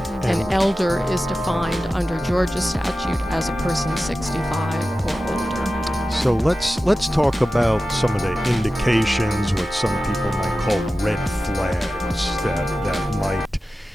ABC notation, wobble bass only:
X:1
M:4/4
L:1/16
Q:"Swing 16ths" 1/4=107
K:Fmix
V:1 name="Wobble bass" clef=bass
C,,4 z2 F,,,4 E,,,2 A,,,3 F,,, | B,,,2 B,,, z2 B,,,3 G,,,4 G,,,4 | G,,4 C,,3 C,,3 C,,4 z2 | G,,,2 G,,, z2 G,,,3 F,,,4 F,,,4 |
C,,4 z2 F,,,4 E,,,2 A,,,3 F,,, | B,,,2 B,,, z2 B,,,3 G,,,4 G,,,4 |]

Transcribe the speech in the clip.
And An elder is defined under Georgia statute as a person 65 or older. So let's let's talk about some of the indications, what some people might call red flags that that might